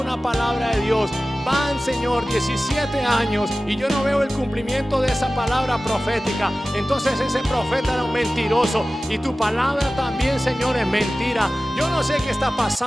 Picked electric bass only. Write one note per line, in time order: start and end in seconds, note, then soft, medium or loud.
0.00 0.24 D#2 medium
0.34 0.64 C2 medium
0.73 1.03 C2 medium
1.11 1.42 C2 medium
1.51 1.81 C2 medium
1.91 2.21 C2 medium
2.29 2.60 C2 medium
2.71 3.01 G#1 medium
3.09 3.39 G#1 medium
3.49 3.79 G#1 medium
3.90 4.19 G#1 medium
4.30 4.59 G#1 medium
4.68 5.08 G#1 medium
5.08 5.38 G1 medium
5.47 5.77 G1 medium
5.86 6.16 G1 medium
6.25 6.55 G1 medium
6.64 6.95 G1 medium
7.05 7.35 G1 medium
7.44 7.75 D#2 medium
7.84 8.14 D#2 medium
8.22 8.53 D#2 medium
8.63 8.93 D#2 medium
9.04 9.33 D#2 medium
9.42 9.72 D#2 medium
9.81 10.11 C2 medium
10.21 10.51 C2 medium
10.60 10.90 C2 medium
11.00 11.30 C2 medium
11.39 11.69 C2 medium
11.79 12.09 C2 medium
12.19 12.49 G#1 medium
12.59 12.75 G#1 medium